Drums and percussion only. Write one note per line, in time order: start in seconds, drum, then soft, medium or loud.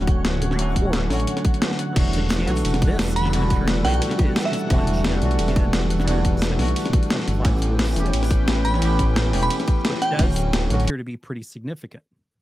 0.07 kick loud
0.07 closed hi-hat medium
0.25 snare loud
0.25 closed hi-hat medium
0.42 closed hi-hat medium
0.51 snare soft
0.59 closed hi-hat loud
0.76 kick medium
0.76 closed hi-hat medium
0.93 snare loud
0.93 closed hi-hat loud
1.10 snare soft
1.10 open hi-hat medium
1.20 closed hi-hat soft
1.27 closed hi-hat loud
1.37 snare soft
1.37 closed hi-hat soft
1.45 kick loud
1.45 closed hi-hat medium
1.54 closed hi-hat soft
1.62 snare loud
1.62 closed hi-hat loud
1.71 snare soft
1.79 snare soft
1.79 closed hi-hat medium
1.96 kick loud
1.96 closed hi-hat loud
1.96 crash medium
1.96 ride medium
2.13 closed hi-hat medium
2.30 snare loud
2.30 closed hi-hat loud
2.30 ride medium
2.48 closed hi-hat medium
2.57 closed hi-hat soft
2.65 closed hi-hat loud
2.65 ride medium
2.74 snare medium
2.74 closed hi-hat soft
2.82 kick loud
2.82 closed hi-hat medium
2.99 snare loud
2.99 closed hi-hat loud
2.99 ride medium
3.16 closed hi-hat medium
3.25 snare soft
3.33 closed hi-hat loud
3.33 ride medium
3.50 kick medium
3.50 closed hi-hat medium
3.68 snare loud
3.68 closed hi-hat medium
3.68 ride medium
3.85 snare soft
3.85 open hi-hat medium
3.94 closed hi-hat soft
4.02 closed hi-hat medium
4.02 ride medium
4.11 snare soft
4.11 closed hi-hat soft
4.19 kick loud
4.19 closed hi-hat medium
4.36 snare loud
4.36 closed hi-hat medium
4.36 ride medium
4.45 snare soft
4.53 snare soft
4.53 closed hi-hat medium
4.70 kick loud
4.70 closed hi-hat medium
4.70 ride medium
4.87 closed hi-hat medium
5.04 snare loud
5.04 closed hi-hat medium
5.04 ride medium
5.22 closed hi-hat medium
5.31 closed hi-hat soft
5.39 closed hi-hat medium
5.39 ride medium
5.48 snare soft
5.48 closed hi-hat soft
5.56 kick loud
5.56 closed hi-hat medium
5.73 snare loud
5.73 closed hi-hat medium
5.73 ride medium
5.90 closed hi-hat medium
6.00 snare soft
6.08 closed hi-hat medium
6.08 ride medium
6.25 kick medium
6.25 closed hi-hat medium
6.42 snare loud
6.42 closed hi-hat medium
6.42 ride medium
6.59 snare soft
6.59 open hi-hat medium
6.68 closed hi-hat soft
6.76 closed hi-hat medium
6.76 ride medium
6.85 snare soft
6.85 closed hi-hat soft
6.93 kick loud
6.93 closed hi-hat medium
7.03 closed hi-hat soft
7.10 snare loud
7.10 closed hi-hat medium
7.10 ride medium
7.20 snare soft
7.28 snare soft
7.28 closed hi-hat medium
7.45 kick loud
7.45 closed hi-hat medium
7.45 ride medium
7.62 closed hi-hat medium
7.79 snare loud
7.79 closed hi-hat medium
7.79 ride medium
7.96 closed hi-hat medium
8.06 closed hi-hat soft
8.13 closed hi-hat medium
8.13 ride medium
8.23 snare soft
8.23 closed hi-hat soft
8.31 kick loud
8.31 closed hi-hat medium
8.48 snare loud
8.48 closed hi-hat medium
8.48 ride medium
8.65 closed hi-hat medium
8.74 snare soft
8.82 closed hi-hat medium
8.82 ride medium
8.99 kick medium
8.99 closed hi-hat medium
9.16 snare loud
9.16 closed hi-hat medium
9.16 ride medium
9.33 snare soft
9.33 open hi-hat medium
9.43 closed hi-hat soft
9.50 closed hi-hat medium
9.50 ride medium
9.60 snare soft
9.60 closed hi-hat soft
9.68 kick loud
9.68 closed hi-hat medium
9.85 snare loud
9.85 closed hi-hat medium
9.85 ride medium
9.94 snare soft
10.02 snare soft
10.02 closed hi-hat medium
10.19 kick loud
10.19 closed hi-hat medium
10.19 ride medium
10.36 closed hi-hat medium
10.53 snare loud
10.53 closed hi-hat loud
10.53 ride medium
10.70 closed hi-hat medium
10.80 closed hi-hat soft